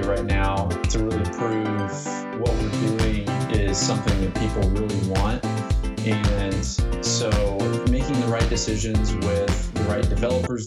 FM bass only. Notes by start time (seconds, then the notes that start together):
0.03 F#1
0.30 F1
0.57 F2
0.84 F1
1.11 F2
2.46 C2
2.73 C3
3.00 C2
3.27 C3
3.54 C2
3.81 C3
4.08 C2
4.35 A1
4.89 A2
5.16 A1
5.43 A2
5.71 A1
5.98 A2
6.24 A1
6.52 B1
6.79 A#1
7.06 A#2
7.33 A#1
7.60 A#2
7.87 A#1
8.14 A#2
8.41 A#1
8.68 F#1
8.95 F1
9.22 F2
9.49 F1
9.76 F2
10.03 F1
10.30 F2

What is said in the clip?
right now to really prove what we're doing is something that people really want. And so making the right decisions with the right developers